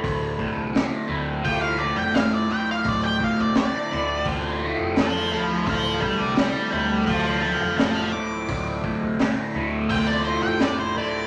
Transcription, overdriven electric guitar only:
X:1
M:4/4
L:1/8
Q:1/4=85
K:Dm
V:1 name="Overdriven electric guitar"
[D,,A,,A,F] A,, A,, A, F A, A,, A, | D,, A,, A,, A, F A, A,, A, | D,, A,, A,, A, F A, A,, A, | D,, A,, A,, A, F A, A,, A, |]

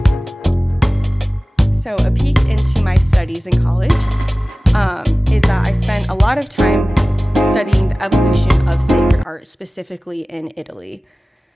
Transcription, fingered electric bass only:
X:1
M:4/4
L:1/16
Q:"Swing 16ths" 1/4=78
K:Fm
V:1 name="Fingered electric bass" clef=bass
z2 F,,,2 G,,,3 z A,,, z B,,, A,,, C,,2 F,,,2 | z2 B,,,2 A,,,3 z B,,, z A,,, C,, B,,,4 | z2 F,,,2 G,,,3 z A,,, z B,,, A,,, C,,2 F,,,2 |]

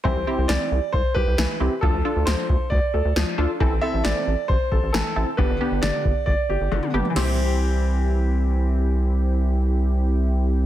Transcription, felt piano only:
X:1
M:4/4
L:1/8
Q:1/4=135
K:C
V:1 name="Felt piano" clef=bass
E, z E, z2 G E, z | F, z F, z2 A F, z | E, z E, z2 A E, z | D, z D, z2 G D, z |
[E,G,CG]8- | [E,G,CG]8 |]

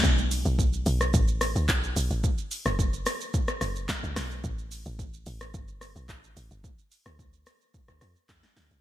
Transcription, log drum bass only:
X:1
M:4/4
L:1/16
Q:1/4=109
K:F#phr
V:1 name="Log drum bass" clef=bass
B,,,3 B,,,3 B,,,2 A,,,3 D,, B,,,2 B,,, A,,, | z3 F,,,3 z4 F,,,2 z C,, B,,,2 | A,,,3 A,,,3 A,,,2 G,,,3 B,,, A,,,2 A,,, G,,, | z3 D,,3 z3 D,, =F,, z E,, z D,, =C,, |]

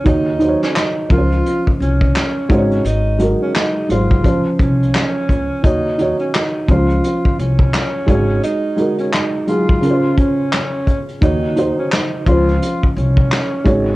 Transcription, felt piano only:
X:1
M:4/4
L:1/8
Q:"Swing 16ths" 1/4=86
K:Db
V:1 name="Felt piano"
[E,EGd] [E,EGcd]2 [F,DFBc]4 [A,EGcd]- | [A,EGcd] [A,EGB]2 [G,A,Ec] [F,DFc]4 | [E,EGd] [E,EGd]2 [F,DFc]4 [A,EGd]- | [A,EGd] [A,EGB]2 [G,A,EA] [D,DFBc]4 |
[E,EGd] [E,EGc]2 [F,DFc]4 [A,EGd] |]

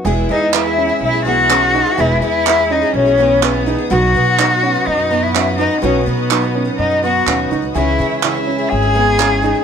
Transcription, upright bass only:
X:1
M:4/4
L:1/8
Q:1/4=125
K:E
V:1 name="Upright bass" clef=bass
E,,, E,,3 B,,,4 | E,,, E,,3 B,,,4 | B,,, B,,3 F,,4 | B,,, B,,3 F,,2 D,, C,, |
C,, C,3 G,,,4 |]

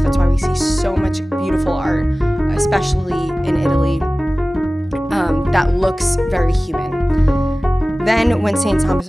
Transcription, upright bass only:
X:1
M:5/4
L:1/16
Q:1/4=167
K:F#
V:1 name="Upright bass" clef=bass
F,,, E,,,3 E,,,2 z F,,,2 z F,, F,,4- F,, F,,,4 | F,,,2 C,, z G,,, z F,,,3 C,, F,,,2 F,, z F,,,3 F,,,2 F,,,- | F,,, C,,3 C,,2 z F,,,2 z F,, F,,3 A,,,2 G,,,2 F,,,2 | F,,,2 E,,, z A,,, z F,,,3 E,,, F,,,2 F,, z F,,,3 F,,,2 F,,,- |
F,,, E,,,3 E,,,2 z F,,,2 z F,, F,,4- F,, F,,,4 |]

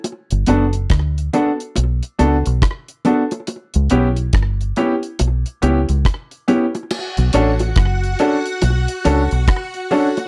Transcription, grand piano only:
X:1
M:4/4
L:1/8
Q:"Swing 16ths" 1/4=70
K:Bm
V:1 name="Grand piano"
z [B,DFA] z [B,DFA] z [B,DFA] z [B,DFA] | z [B,CEG] z [B,CEG] z [B,CEG] z [B,CEG] | z [CDFA] z [CDFA] z [CDFA] z [CDFA] |]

